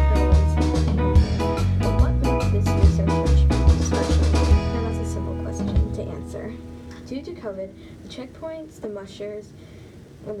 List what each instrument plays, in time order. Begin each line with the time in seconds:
Already playing: fingered electric bass C#2, tenor saxophone D#4
0.15 clean electric guitar B3 D#4 F#4 B4, upright piano D#4 F#4 B4, closed hi-hat
0.32 fingered electric bass D#2, muted clean electric guitar stroke, kick, snare
0.56 clean electric guitar B3 D#4 F#4 B4, upright piano D#4 F#4 B4, snare
0.74 fingered electric bass D#2, muted clean electric guitar stroke, snare
0.87 floor tom
0.98 clean electric guitar B3 D#4 F#4 B4, upright piano D#4 F#4 B4
1.15 fingered electric bass E1, kick, crash
1.39 clean electric guitar B3 E4 G#4 B4, upright piano E4 G#4 B4, closed hi-hat
1.57 fingered electric bass F#1, cross-stick, closed hi-hat
1.80 fingered electric bass G#1, clean electric guitar B3 E4 G#4 B4, upright piano E4 G#4 B4, closed hi-hat
1.98 fingered electric bass B1, muted clean electric guitar stroke, kick, closed hi-hat
2.24 clean electric guitar B3 E4 G#4 B4, upright piano E4 G#4 B4, closed hi-hat
2.40 fingered electric bass F#1, cross-stick, closed hi-hat
2.66 clean electric guitar B3 E4 G#4 B4, upright piano E4 G#4 B4, closed hi-hat
2.83 fingered electric bass E2, kick, snare
3.07 clean electric guitar B3 E4 G#4 B4, upright piano E4 G#4 B4, snare
3.25 fingered electric bass C#2, snare
3.50 fingered electric bass B1, clean electric guitar B3 E4 G#4 B4, upright piano E4 G#4 B4, snare
3.67 fingered electric bass E2, muted clean electric guitar stroke, kick, snare
3.80 snare
3.91 clean electric guitar B3 E4 G#4 B4, upright piano E4 G#4 B4, snare
4.01 snare
4.09 fingered electric bass D#2, snare
4.22 snare
4.33 clean electric guitar B3 E4 G#4 B4, upright piano E4 G#4 B4, snare
4.42 snare
4.48 fingered electric bass E1, clean electric guitar B3 E4 G#4, upright piano E4 G#4 B4, kick, crash
4.53 clean electric guitar B4
5.59 mid tom
5.67 floor tom
5.76 kick